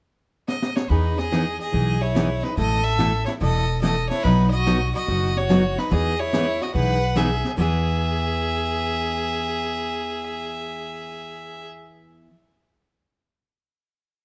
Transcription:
0.48 D#5, snare
0.62 snare
0.76 C#5, snare
0.89 E2 E3 B3 D#4 G#4 B4, brush sweep, kick
1.18 G#4 D#5, snare
1.32 E3 B3 D#4 G#4, snare, hi-hat pedal
1.60 G#4 D#5
1.72 B1 E3 B3 D#4 G#4, brush sweep, kick
2.01 E4 C#5
2.15 E3 B3 D#4 G#4, snare, hi-hat pedal
2.43 D#4 B4, snare
2.57 A1 B2 E3 A3 E4 A4 D#5, brush sweep, kick
2.84 A4 E5
2.98 B2 E3 A3 E4 A4, snare, hi-hat pedal
3.26 E4 C#5, snare
3.40 E1 B2 E3 A3 E4 A4 D#5, brush sweep, kick
3.81 B2 E3 A3 E4 A4 D#5, snare, hi-hat pedal
4.09 E4 C#5, snare
4.23 B1 B2 F#3 B3 D#4 F#4 B4, brush sweep, kick
4.51 D#5
4.55 F#4
4.66 B2 F#3 B3 D#4 F#4, snare, hi-hat pedal
4.95 F#4 D#5
5.07 F#1 B2 F#3 B3 D#4 F#4, brush sweep, kick
5.36 F#4 C#5, snare
5.49 B2 F#3 B3 D#4 F#4, snare, hi-hat pedal
5.78 D#4 B4, snare
5.91 E2 E3 B3 D#4 G#4 D#5, brush sweep, kick
6.20 E4 C#5
6.33 E3 B3 D#4 G#4, snare, hi-hat pedal
6.62 F#4 D#5, snare
6.74 B1 E3 B3 D#4 G#4 B4 F#5, brush sweep, kick
7.16 E3 B3 D#4 G#4 E5, snare, hi-hat pedal
7.45 snare
7.57 E2 E3 B3 G#4 E5

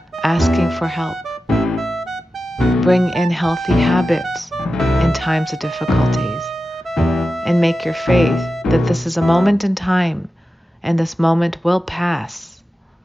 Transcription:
0.13 D#5
0.38 E2 E3 B3 D4 G4 E5
0.83 F#5
1.25 D5
1.49 A1 A2 E3 A3 C4 G4 E5
1.77 E5
2.07 F#5
2.35 G5
2.59 B1 B2 D#3 A3 B3 F#4 F#5
2.88 F#5
3.15 A5
3.42 G5
3.69 B1 B2 D3 G3 B3 E4
3.97 G5
4.24 F#5
4.52 A#1 D5
4.59 A1
4.66 A#1
4.73 B1
4.79 C2 C3 D3 G3 C4 E4 E5
5.21 F#5
5.63 D#5
5.88 B1 B2 D#3 F#3 B3 F#4
6.16 D#5
6.85 E5
6.96 E2 E3 G3 B3 G4
8.07 B1 B2 E3 G3 B3 G4
8.64 B1 B2 D#3 A3 B3 F#4
9.21 E2 B3 E4 G4 E5

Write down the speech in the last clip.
asking for help. Bring in healthy habits in times of difficulties and make your faith that this is a moment in time and this moment will pass